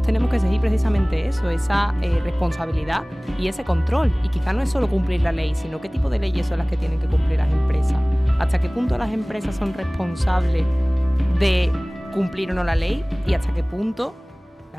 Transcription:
Already playing: C2 G3 C4 D4 E4 C5 D5 B5
0.03 tambourine
0.19 G3 C4 D4 E4 G4, snare, closed hi-hat, tambourine
0.42 snare
0.58 closed hi-hat, tambourine
0.80 tambourine
0.95 B1 F#3 B3 D4 F#4 A4, kick, closed hi-hat, tambourine
0.99 F#4
1.34 B4, closed hi-hat, tambourine
1.56 closed hi-hat, tambourine
1.73 snare, closed hi-hat, tambourine
1.96 snare
2.10 B2 F#3 D4 C5, kick, closed hi-hat, tambourine
2.15 E4
2.33 closed hi-hat, tambourine
2.49 D5, closed hi-hat, tambourine
2.72 kick
2.89 closed hi-hat, tambourine
3.10 snare, tambourine
3.26 F#1 F#3 B3 D4 F#4, snare, closed hi-hat, tambourine
3.49 closed hi-hat
3.65 D2 B4, closed hi-hat, tambourine
3.87 tambourine
4.02 B1 F#3 B3 D4 F#4, kick, closed hi-hat, tambourine
4.42 closed hi-hat, tambourine
4.64 snare, tambourine
4.80 snare, closed hi-hat, tambourine
5.04 snare
5.18 F#3 B3 D4, kick, closed hi-hat, tambourine
5.22 E4
5.41 tambourine
5.57 open hi-hat, tambourine
5.96 B1, kick, closed hi-hat, tambourine
6.18 tambourine
6.34 F#3 B3 D4 F#4, snare, closed hi-hat, tambourine
6.58 snare
6.73 closed hi-hat, tambourine
6.96 tambourine
7.10 C2 G3 C4 D4 E4 D5 C6, kick, closed hi-hat, tambourine
7.51 G4, closed hi-hat, tambourine
7.71 closed hi-hat, tambourine
7.88 snare, closed hi-hat, tambourine
8.12 snare
8.26 G3 C4 D4 E4 E5, kick, closed hi-hat, tambourine
8.49 closed hi-hat, tambourine
8.65 closed hi-hat, tambourine
8.88 kick
9.04 closed hi-hat, tambourine
9.26 snare, tambourine
9.42 G1 G3 C4 D4 E4, snare, closed hi-hat, tambourine
9.65 closed hi-hat
9.81 E2 D5, closed hi-hat, tambourine
10.03 tambourine
10.18 C2 G3 C4 D4 E4 C5 D6, kick, closed hi-hat, tambourine
10.58 snare, closed hi-hat, tambourine
10.80 closed hi-hat, tambourine
10.97 closed hi-hat, tambourine
11.18 snare, closed hi-hat
11.33 G3 C4 D4 E4 D5, closed hi-hat, tambourine
11.56 closed hi-hat, tambourine
11.73 E5, snare, closed hi-hat, tambourine
11.96 closed hi-hat
12.12 closed hi-hat, tambourine
12.34 tambourine
12.50 G1, closed hi-hat, tambourine
12.72 kick, closed hi-hat
12.88 snare, closed hi-hat, tambourine
13.11 snare, closed hi-hat, tambourine
13.25 B1 F#3 B3 B4, kick, snare
13.29 D4 F#4

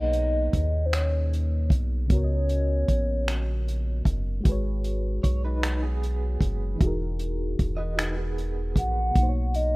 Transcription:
Already playing: B1 B2 A#3 D#4 G#4 B4 C#5 D#5
0.13 closed hi-hat
0.53 D#2, kick, closed hi-hat
0.86 C5
0.93 C#5, finger snap, closed hi-hat
1.33 closed hi-hat
1.70 B1, kick, closed hi-hat
2.06 C#3 B3, kick, closed hi-hat
2.10 C#2 F#4 A#4 C#5
2.18 C#5
2.24 D#5
2.49 closed hi-hat
2.88 A#1, kick, closed hi-hat
3.28 finger snap, closed hi-hat
3.68 closed hi-hat
4.05 F#1, kick, closed hi-hat
4.41 G#3 F#4
4.45 G#1 G#4 B4, kick, closed hi-hat
4.52 C#5
4.84 closed hi-hat
5.23 B1 C#5, kick, closed hi-hat
5.45 D#4 B4
5.63 finger snap, closed hi-hat
5.83 B3 G#4
6.03 closed hi-hat
6.41 F#1, kick, closed hi-hat
6.76 E3 D#4
6.81 E1 F#4 G#4, kick, closed hi-hat
6.87 A#4
7.19 closed hi-hat
7.59 E1, kick, closed hi-hat
7.77 F#4 D#5
7.97 D#4 B4, finger snap, closed hi-hat
8.16 B3 G#4
8.38 closed hi-hat
8.76 A#1 F#5, kick, closed hi-hat
9.11 B2 A#3
9.15 B1 D#4, kick, closed hi-hat
9.23 C5
9.29 C#5
9.54 D#5, closed hi-hat

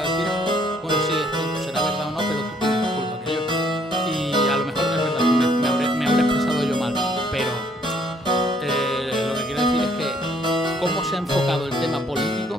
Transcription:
0.04 E3 E4 E5
0.25 F#3
0.46 G#3 C#5
0.89 D#3 G#4 B4
1.11 A4
1.33 E3 B4
1.55 C#5
1.75 F#3 D#4 D#5
2.18 G#3 B4
2.61 A3 F#4
2.83 F#3
3.26 D#3
3.48 E3 E4 E5
3.91 F#3 D#5
4.12 C#5
4.33 G#3 D#4 B4
4.76 E3 C#4 A4
4.97 D#3
5.18 E3 B3 G#4
5.41 B4
5.63 F#3 D#5
5.84 E5
6.06 G#3 B3 F#5
6.29 E5
6.50 D#5
6.73 C#5
6.95 F#3 D#4 D#5
7.16 G#3
7.39 A3 B4
7.83 E3 C#4 C#5
8.26 F#3 B3 D#5
8.68 G#3 B4
9.12 A3 C#5
9.35 D#5
9.57 B3 D#4
9.78 G#3
10.00 C#4
10.22 E3
10.44 E3 E4 E5
10.64 F#4
10.86 D#3 G#4
11.29 C#3 D#4 G#5
11.71 B2 E4
12.16 A2 F#4 F#5

